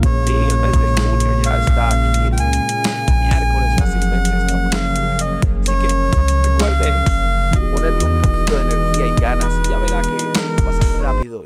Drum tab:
HH |x--x--x--x--x--x--x--x--x--x--x-x-x-x--x--o-----|x--x--x--x--x--x--x--x--x--x--x-x-x-x--x--o-----|x--x--x--x--x--x--x--x--x--x--x-x-x-x--x--o-----|
SD |------------o-----------------------o-----------|------------o-----------------------o-----------|------------o-----------------------o-----------|
BD |o--------o-----------o-----------------o--o-----|o--------------------o--------o-----------o-----|o--------o-----------o-----------------o--o-----|